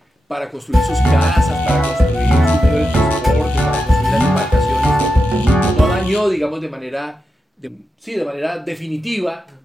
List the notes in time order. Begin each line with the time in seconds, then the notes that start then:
0.73 A1 A5, bombo low, cowbell, high conga, long guiro
0.89 F#5
1.05 E2 C#4 E4 A4, bombo rim, high conga, short guiro
1.20 G#5, short guiro
1.35 E2 A5, bombo low, cowbell, high conga, long guiro
1.51 F#5
1.68 C#2 C#4 E4 B4, bombo rim, high conga, short guiro
1.82 E5, short guiro
2.00 A1, bombo low, cowbell, high conga, long guiro
2.14 F#5
2.31 E2 C#4 E4 A4, bombo rim, high conga, short guiro
2.44 E5, short guiro
2.63 E2, bombo low, cowbell, high conga, long guiro
2.94 C#2 C#4 E4 A4, bombo rim, high conga, low conga, low timbale, short guiro
3.11 short guiro
3.24 D2 A5, bombo low, cowbell, high conga, long guiro
3.40 F#5
3.57 A1 D4 F#4 A4, bombo rim, high conga, short guiro
3.72 G#5, short guiro
3.88 A1 A5, bombo low, cowbell, high conga, long guiro
4.03 A5
4.20 F#2 D4 F#4 G#4, bombo rim, high conga, short guiro
4.36 G#5, bombo rim, short guiro
4.51 D2 A5, bombo low, cowbell, high conga, long guiro
4.83 A1 D4 F#4 A4, bombo rim, high conga, short guiro
4.99 high timbale, short guiro
5.15 A1, bombo low, cowbell, high conga, long guiro
5.31 low timbale
5.47 F#2 D4 F#4 G#4, bombo low, bombo rim, high conga, low conga, short guiro
5.62 low conga, low timbale, short guiro
5.78 A1 C#4 E4 A4 C#6, bombo low, low conga, low timbale, long guiro